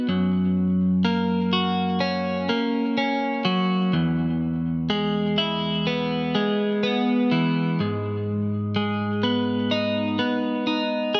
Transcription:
0, 0, Header, 1, 2, 480
1, 0, Start_track
1, 0, Tempo, 961538
1, 42, Time_signature, 4, 2, 24, 8
1, 5589, End_track
2, 0, Start_track
2, 0, Title_t, "Clean electric guitar"
2, 0, Program_c, 0, 27
2, 43, Note_on_c, 0, 42, 59
2, 522, Note_on_c, 0, 58, 56
2, 763, Note_on_c, 0, 66, 61
2, 1001, Note_on_c, 0, 61, 64
2, 1238, Note_off_c, 0, 58, 0
2, 1244, Note_off_c, 0, 42, 0
2, 1244, Note_on_c, 0, 58, 55
2, 1480, Note_off_c, 0, 61, 0
2, 1486, Note_on_c, 0, 61, 59
2, 1721, Note_on_c, 0, 54, 56
2, 1963, Note_off_c, 0, 54, 0
2, 1964, Note_off_c, 0, 58, 0
2, 1964, Note_off_c, 0, 66, 0
2, 1964, Note_on_c, 0, 40, 60
2, 1965, Note_off_c, 0, 61, 0
2, 2446, Note_on_c, 0, 56, 63
2, 2685, Note_on_c, 0, 64, 66
2, 2930, Note_on_c, 0, 59, 61
2, 3163, Note_off_c, 0, 56, 0
2, 3164, Note_off_c, 0, 40, 0
2, 3169, Note_on_c, 0, 56, 57
2, 3405, Note_off_c, 0, 59, 0
2, 3411, Note_on_c, 0, 59, 64
2, 3651, Note_on_c, 0, 52, 57
2, 3885, Note_off_c, 0, 64, 0
2, 3887, Note_off_c, 0, 56, 0
2, 3888, Note_off_c, 0, 52, 0
2, 3888, Note_off_c, 0, 59, 0
2, 3895, Note_on_c, 0, 44, 57
2, 4374, Note_on_c, 0, 56, 51
2, 4610, Note_on_c, 0, 59, 48
2, 4849, Note_on_c, 0, 63, 58
2, 5081, Note_off_c, 0, 59, 0
2, 5087, Note_on_c, 0, 59, 49
2, 5090, Note_off_c, 0, 44, 0
2, 5324, Note_off_c, 0, 63, 0
2, 5326, Note_on_c, 0, 63, 53
2, 5564, Note_on_c, 0, 68, 56
2, 5569, Note_off_c, 0, 56, 0
2, 5589, Note_off_c, 0, 59, 0
2, 5589, Note_off_c, 0, 63, 0
2, 5589, Note_off_c, 0, 68, 0
2, 5589, End_track
0, 0, End_of_file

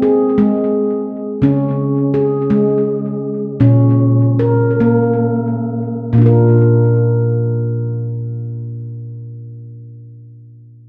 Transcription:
0, 0, Header, 1, 2, 480
1, 0, Start_track
1, 0, Tempo, 708383
1, 959, Time_signature, 6, 3, 24, 8
1, 1929, Tempo, 770218
1, 2889, Tempo, 837989
1, 3369, Tempo, 903614
1, 3849, Tempo, 940439
1, 6277, End_track
2, 0, Start_track
2, 0, Title_t, "Handpan"
2, 0, Program_c, 0, 114
2, 0, Note_on_c, 0, 56, 64
2, 16, Note_on_c, 0, 68, 59
2, 249, Note_off_c, 0, 56, 0
2, 250, Note_off_c, 0, 68, 0
2, 257, Note_on_c, 0, 56, 70
2, 727, Note_off_c, 0, 56, 0
2, 961, Note_on_c, 0, 49, 60
2, 971, Note_on_c, 0, 61, 68
2, 1445, Note_off_c, 0, 61, 0
2, 1450, Note_on_c, 0, 68, 57
2, 1688, Note_off_c, 0, 68, 0
2, 1695, Note_on_c, 0, 56, 66
2, 2167, Note_off_c, 0, 56, 0
2, 2374, Note_off_c, 0, 49, 0
2, 2399, Note_on_c, 0, 46, 63
2, 2402, Note_on_c, 0, 61, 66
2, 2892, Note_off_c, 0, 61, 0
2, 2893, Note_on_c, 0, 70, 54
2, 3127, Note_off_c, 0, 70, 0
2, 3128, Note_on_c, 0, 58, 65
2, 3606, Note_off_c, 0, 58, 0
2, 3828, Note_off_c, 0, 46, 0
2, 3849, Note_on_c, 0, 46, 62
2, 3854, Note_on_c, 0, 58, 48
2, 3874, Note_on_c, 0, 62, 42
2, 3894, Note_on_c, 0, 65, 45
2, 3916, Note_on_c, 0, 70, 48
2, 5840, Note_off_c, 0, 46, 0
2, 5846, Note_off_c, 0, 58, 0
2, 5866, Note_off_c, 0, 62, 0
2, 5885, Note_off_c, 0, 65, 0
2, 5907, Note_off_c, 0, 70, 0
2, 6277, End_track
0, 0, End_of_file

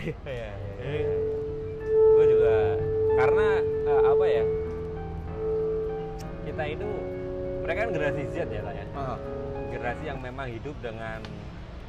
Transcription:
0, 0, Header, 1, 2, 480
1, 0, Start_track
1, 0, Tempo, 653595
1, 364, Time_signature, 6, 3, 24, 8
1, 1801, Tempo, 632244
1, 2761, Tempo, 621762
1, 5161, Tempo, 603015
1, 7825, End_track
2, 0, Start_track
2, 0, Title_t, "Harp"
2, 0, Program_c, 0, 46
2, 356, Note_on_c, 0, 43, 49
2, 604, Note_on_c, 0, 50, 43
2, 845, Note_on_c, 0, 59, 43
2, 1081, Note_on_c, 0, 64, 49
2, 1322, Note_on_c, 0, 69, 61
2, 1555, Note_off_c, 0, 64, 0
2, 1563, Note_on_c, 0, 64, 49
2, 1802, Note_off_c, 0, 43, 0
2, 1809, Note_on_c, 0, 43, 54
2, 1815, Note_on_c, 0, 79, 48
2, 1821, Note_off_c, 0, 50, 0
2, 1823, Note_off_c, 0, 64, 0
2, 2046, Note_off_c, 0, 69, 0
2, 2051, Note_on_c, 0, 50, 42
2, 2055, Note_on_c, 0, 69, 46
2, 2285, Note_off_c, 0, 59, 0
2, 2288, Note_on_c, 0, 81, 62
2, 2294, Note_on_c, 0, 59, 39
2, 2537, Note_on_c, 0, 71, 46
2, 2762, Note_off_c, 0, 69, 0
2, 2771, Note_on_c, 0, 69, 44
2, 3012, Note_off_c, 0, 71, 0
2, 3021, Note_on_c, 0, 71, 43
2, 3242, Note_on_c, 0, 40, 56
2, 3247, Note_on_c, 0, 78, 51
2, 3258, Note_off_c, 0, 81, 0
2, 3261, Note_off_c, 0, 50, 0
2, 3262, Note_off_c, 0, 43, 0
2, 3262, Note_off_c, 0, 69, 0
2, 3470, Note_off_c, 0, 59, 0
2, 3477, Note_on_c, 0, 59, 43
2, 3481, Note_on_c, 0, 67, 48
2, 3713, Note_off_c, 0, 79, 0
2, 3723, Note_on_c, 0, 79, 60
2, 3960, Note_on_c, 0, 33, 55
2, 3965, Note_on_c, 0, 76, 49
2, 3976, Note_off_c, 0, 59, 0
2, 3976, Note_off_c, 0, 78, 0
2, 3977, Note_off_c, 0, 40, 0
2, 3984, Note_off_c, 0, 71, 0
2, 4194, Note_off_c, 0, 67, 0
2, 4203, Note_on_c, 0, 60, 43
2, 4206, Note_on_c, 0, 67, 44
2, 4430, Note_off_c, 0, 79, 0
2, 4439, Note_on_c, 0, 79, 64
2, 4685, Note_on_c, 0, 75, 51
2, 4688, Note_on_c, 0, 35, 59
2, 4701, Note_off_c, 0, 79, 0
2, 4705, Note_off_c, 0, 67, 0
2, 4706, Note_off_c, 0, 33, 0
2, 4706, Note_off_c, 0, 60, 0
2, 4706, Note_off_c, 0, 76, 0
2, 4921, Note_on_c, 0, 42, 45
2, 4927, Note_on_c, 0, 66, 46
2, 5163, Note_on_c, 0, 61, 49
2, 5163, Note_on_c, 0, 78, 70
2, 5406, Note_on_c, 0, 73, 54
2, 5646, Note_off_c, 0, 66, 0
2, 5656, Note_on_c, 0, 66, 50
2, 5882, Note_off_c, 0, 73, 0
2, 5891, Note_on_c, 0, 73, 54
2, 6122, Note_off_c, 0, 75, 0
2, 6132, Note_on_c, 0, 75, 55
2, 6136, Note_on_c, 0, 32, 62
2, 6151, Note_off_c, 0, 42, 0
2, 6151, Note_off_c, 0, 78, 0
2, 6152, Note_off_c, 0, 61, 0
2, 6152, Note_off_c, 0, 73, 0
2, 6154, Note_off_c, 0, 35, 0
2, 6156, Note_off_c, 0, 66, 0
2, 6373, Note_on_c, 0, 59, 50
2, 6375, Note_on_c, 0, 70, 55
2, 6606, Note_on_c, 0, 82, 74
2, 6840, Note_on_c, 0, 37, 62
2, 6848, Note_on_c, 0, 76, 60
2, 6865, Note_off_c, 0, 82, 0
2, 6867, Note_off_c, 0, 75, 0
2, 6868, Note_off_c, 0, 32, 0
2, 6868, Note_off_c, 0, 70, 0
2, 7079, Note_off_c, 0, 59, 0
2, 7086, Note_on_c, 0, 59, 50
2, 7092, Note_on_c, 0, 68, 56
2, 7330, Note_on_c, 0, 80, 77
2, 7566, Note_on_c, 0, 40, 69
2, 7567, Note_on_c, 0, 78, 62
2, 7578, Note_off_c, 0, 37, 0
2, 7582, Note_off_c, 0, 68, 0
2, 7583, Note_off_c, 0, 80, 0
2, 7798, Note_on_c, 0, 47, 51
2, 7825, Note_off_c, 0, 40, 0
2, 7825, Note_off_c, 0, 47, 0
2, 7825, Note_off_c, 0, 59, 0
2, 7825, Note_off_c, 0, 76, 0
2, 7825, Note_off_c, 0, 78, 0
2, 7825, End_track
0, 0, End_of_file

